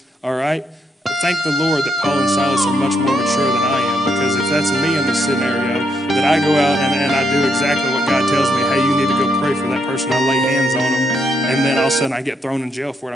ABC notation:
X:1
M:6/8
L:1/8
Q:3/8=60
K:Gm
V:1 name="Lead electric guitar"
z3 f3 | d2 z d3 | f4- f z | g2 g f3 |
d4 z2 | b2 b g3 |]
V:2 name="Felt piano"
z6 | z6 | z6 | z6 |
z6 | z c2 z2 B |]
V:3 name="Clean electric guitar"
z6 | G,, B D B, D B | G,, B D B, D B | G,, B D B, D B |
G,, B D B, D B | C, B E B, E B |]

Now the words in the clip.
All right? Thank the Lord that Paul and Silas are much more mature than I am because if that's me in the scenario, that I go out and, and I do exactly what God tells me, hey, you need to go pray for that person. I lay hands on them, and then all of a sudden I get thrown in jail for it.